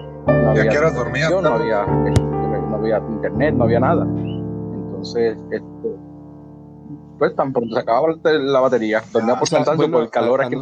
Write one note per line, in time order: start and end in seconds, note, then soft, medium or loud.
0.00 0.23 D2 soft
0.00 0.23 D3 soft
0.00 0.24 A#3 soft
0.00 0.24 G4 soft
0.00 0.30 A#4 soft
0.00 0.30 C5 medium
0.26 1.83 D2 soft
0.26 1.83 D3 soft
0.26 1.84 C4 soft
0.26 1.84 F#4 soft
0.26 1.45 D5 medium
1.45 1.88 A#4 medium
1.87 3.34 D2 soft
1.87 3.86 D3 soft
1.87 3.86 A#3 soft
1.87 2.31 G4 soft
1.87 2.34 A4 medium
2.33 3.36 G4 medium
3.35 7.05 D2 soft
3.49 7.19 A2 soft
3.63 7.32 F3 soft
3.77 7.46 A3 soft
3.89 7.59 D4 soft